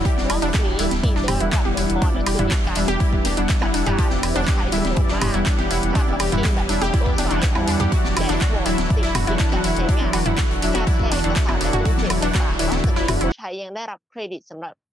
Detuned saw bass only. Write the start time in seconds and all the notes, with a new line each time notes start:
0.17 E1
0.30 E1
0.42 E1
0.67 D1
0.79 D1
0.91 D1
1.16 E1
1.28 E1
1.40 E1
1.65 E1
1.77 E1
1.90 E1
2.14 E1
2.26 E1
2.39 E1
2.64 E1
2.76 E1
2.88 E1
3.13 E1
3.25 E1
3.37 E1
3.62 F#1
3.74 E1
3.86 E1
4.11 E1
4.23 E1
4.36 E1
4.60 D1
4.72 D1
4.85 D1
5.09 E1
5.21 E1
5.34 E1
5.59 E1
5.71 E1
5.83 E1
6.08 E1
6.20 E1
6.32 E1
6.57 E1
6.69 E1
6.82 E1
7.06 E2
7.18 E1
7.31 E1
7.55 E2
7.67 E2
7.80 E2
8.05 E1
8.17 E1
8.29 E1
8.54 D1
8.66 D1
8.78 D1
9.03 E1
9.15 E1
9.27 E1
9.52 E1
9.64 E1
9.76 E1
10.01 E1
10.13 E1
10.26 E1
10.50 E1
10.62 E1
10.75 E1
10.99 E1
11.12 E1
11.24 E1
11.49 F#1
11.61 E1
11.73 E1
11.98 E1
12.10 E1
12.22 E1
12.47 D1
12.59 D1
12.72 D1
12.96 E1
13.08 E1
13.21 E1